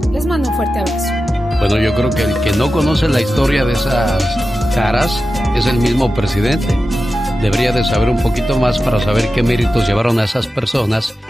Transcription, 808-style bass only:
X:1
M:4/4
L:1/16
Q:"Swing 16ths" 1/4=72
K:Db
V:1 name="808-style bass" clef=bass
D,,6 A,, D,,3 D,,4 A,,2 | G,,,6 G,,,4 G,,,3 A,,,3/2 G,,,3/2 | E,,,6 E,,, E,,,3 E,,,4 E,,,2 |]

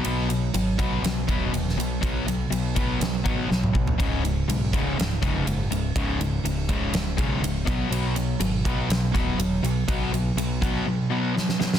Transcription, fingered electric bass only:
X:1
M:4/4
L:1/8
Q:1/4=122
K:Cblyd
V:1 name="Fingered electric bass" clef=bass
C,,2 A,,, C,, C,, E,,, E,,, C,, | C,,2 C,,2 C,, A,,, C,,2 | D,,,2 C,, D,,, D,,, F,,, G,,, D,,, | D,,,2 D,,,2 D,,, C,, D,,, C,, |
C,,2 A,,, C,, C,, z E,,, C,, | C,,2 C,,2 z4 |]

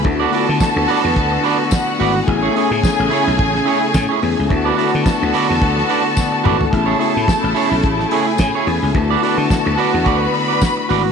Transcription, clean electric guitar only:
X:1
M:4/4
L:1/16
Q:"Swing 16ths" 1/4=108
K:Dlyd
V:1 name="Clean electric guitar"
z [FBd] [FBd] z3 [FBd] z3 [FBd] z3 [FBd] z | z [EGc] [EGc] z3 [EGc] z3 [EGc] z2 [EGc] z2 | z [FBd] [FBd] z3 [FBd] z3 [FBd] z3 [FBd] z | z [EGc] [EGc] z3 [EGc] z3 [EGc] z2 [EGc] z2 |
z [FBd] [FBd] z3 [FBd] z [FBd] z2 [FBd] z2 [FBd] z |]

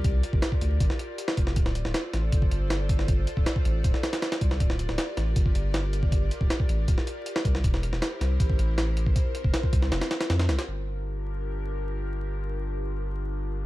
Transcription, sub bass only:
X:1
M:4/4
L:1/16
Q:1/4=158
K:Gm
V:1 name="Sub bass" clef=bass
C,,2 z G,,, z2 D,,2 G,,, z4 z F,,,2 | D,,,3 D,,, z2 A,,,2 G,,,2 G,,,6- | G,,,2 z D,,, z2 A,,,2 D,,, z4 z C,,2 | D,,,3 D,,, z2 A,,,2 G,,,2 G,,,6- |
G,,,2 z D,,, z2 A,,,2 D,,, z4 z C,,2 | =E,,,3 E,,, z2 C,,2 A,,,2 A,,,6 | z3 F,,, z2 C,,2 F,,, z3 F,,2 C,, z | G,,,16- |
G,,,16 |]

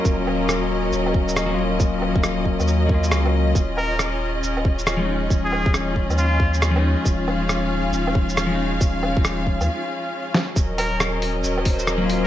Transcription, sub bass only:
X:1
M:4/4
L:1/16
Q:"Swing 16ths" 1/4=137
K:Ebdor
V:1 name="Sub bass" clef=bass
E,,,8 E,,,8 | E,,,3 E,,,4 E,,4- E,, D,,4 | E,,,8 E,,,8 | E,,,3 E,,,4 E,,8 z |
E,,,8 E,,,8 | E,,,3 E,,,4 E,, z8 | E,,,8 E,,,8 |]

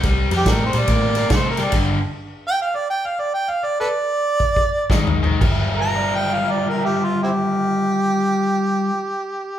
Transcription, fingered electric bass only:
X:1
M:4/4
L:1/8
Q:"Swing" 1/4=124
K:Gmix
V:1 name="Fingered electric bass" clef=bass
C,, F,, A,, _B,, A,,2 C,2 | G,,,2 z6 | z6 _A,,,2 | G,,,8- |
G,,,8 |]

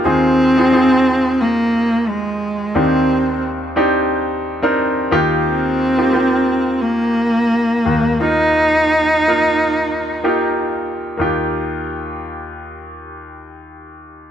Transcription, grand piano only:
X:1
M:4/4
L:1/16
Q:"Swing 16ths" 1/4=88
K:Eb
V:1 name="Grand piano"
[CEFA]2 z [CEFA] [CEFA]6- [CEFA] z4 z | [CDEG]4- [CDEG] z [CDEG]4 z [CDEB]3 [B,EFG]2- | [B,EFG]2 z [B,EFG] [B,EFG]6- [B,EFG] z4 z | [B,EFB]4- [B,EFB] z [B,EFB]4 z [B,EFG]4 z |
[B,EFG]16 |]
V:2 name="Grand piano" clef=bass
[E,,E,]16 | [E,,E,]12- [E,,E,]2 [E,,E,]2- | [E,,E,]12- [E,,E,]2 [E,,E,]2- | [E,,E,]12- [E,,E,]2 z2 |
E,,16 |]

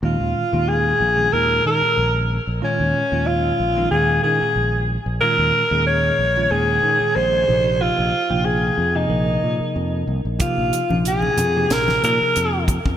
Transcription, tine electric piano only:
X:1
M:4/4
L:1/16
Q:"Swing 16ths" 1/4=92
K:Bbphr
V:1 name="Tine electric piano" clef=bass
[B,,E,A,DF]2 z [B,,E,A,DF]3 z [B,,E,A,DA] [B,,E,A,DF]6 z2 | [B,,E,A,DF]2 z [B,,E,A,DF]3 z [B,,E,A,DE] [B,,E,A,DF]6 z2 | [B,,E,A,DF]2 z [B,,E,A,DA]3 z [B,,E,A,DF] [B,,E,A,DA]6 [=C,F,B,E=G]2- | [=C,F,B,E=G]2 z [C,F,B,E=g]3 z [C,F,B,EG] [C,F,B,EB]6 z2 |
[=C,F,B,E=G]2 z [C,F,B,EF]3 z [C,F,B,EG] [C,F,B,EG]6 z2 |]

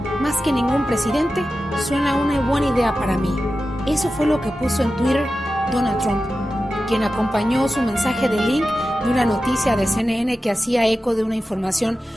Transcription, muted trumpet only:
X:1
M:4/4
L:1/8
Q:1/4=144
K:Ab
V:1 name="Muted trumpet"
G B2 A2 c d2 | d c2 B G A2 z | z3 F3 A B | d d3 z4 |
A c2 B2 d f2 | f e2 d B c2 z |]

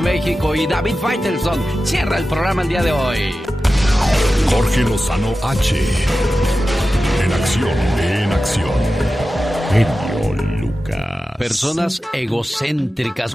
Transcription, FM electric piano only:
X:1
M:4/4
L:1/8
Q:"Swing 16ths" 1/4=87
K:G
V:1 name="FM electric piano"
[G,B,FA]3 [G,B,FA]2 [G,B,FA] z2 | [G,B,Af]3 [G,B,FA]2 [G,B,FA] z2 | [G,E=FA]3 [G,FAe]2 [G,EFG] z2 | [E,CDd]3 [E,CDc]2 [E,CDA] z2 |]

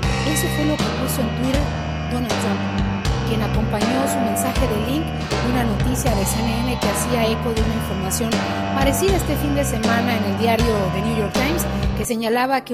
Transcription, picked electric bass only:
X:1
M:4/4
L:1/8
Q:"Swing" 1/4=80
K:Cm
V:1 name="Picked electric bass" clef=bass
C,,2 E,,2 E,,2 G,,2 | C,,2 G,,2 E,,2 C,,2 | C,,2 E,,2 E,,2 G,,2 | C,,2 G,,2 E,,2 C,,2 |]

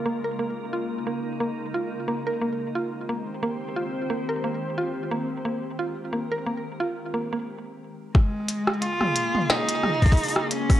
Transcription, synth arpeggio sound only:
X:1
M:4/4
L:1/16
Q:"Swing 16ths" 1/4=89
K:Bbdor
V:1 name="Synth arpeggio sound"
B, B B, z F z B, z B, z F z B, B B, z | F z B, z B, z F z B, B B, z F z B, z | B, z F z B, B B, z F z B, B, z4 | z16 |]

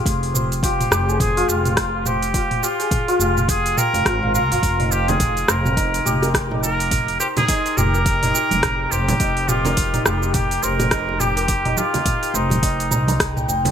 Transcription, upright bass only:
X:1
M:4/4
L:1/16
Q:"Swing 16ths" 1/4=105
K:Cphr
V:1 name="Upright bass" clef=bass
F,,,6 F,,,4 F,,,6- | F,,,2 z4 F,,,4 z F,,, A,,,2 C,, A,,, | F,,,6 F,,,4 F,,,6- | F,,,2 z4 F,,,4 z F,,,3 F,,, z |
F,,,6 F,,,4 F,,,6- | F,,,2 z4 F,,,4 C,,4 F,,, z |]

